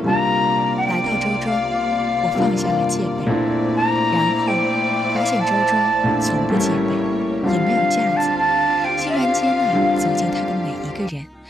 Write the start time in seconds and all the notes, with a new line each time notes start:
0.04 C3 G3 A#3 D4 F4 D5 A#5
0.08 F4
0.77 G5
1.45 F5
1.71 F5
2.35 C3 G3 A#3 D4
2.39 F4
3.27 A#2 A3 C4 D4 E4 C5 D5
3.31 E4
3.76 A#5
4.48 G5
5.16 F5
5.40 A5
6.04 A#2 A3 C4 D4
6.09 E4
6.50 A2 G3 A#3 C4 G4 C#5
6.54 E4
6.60 C#4
7.43 D3 G3 C4 D4 F4 F5
7.47 F4
8.17 A5
8.38 A5
8.85 G5
9.09 F5
9.73 D3 G3 C4 D4
9.78 F4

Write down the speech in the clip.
来到周庄，我放下了戒备，然后发现周庄从不戒备，也没有架子，欣然接纳走进他的每一个人，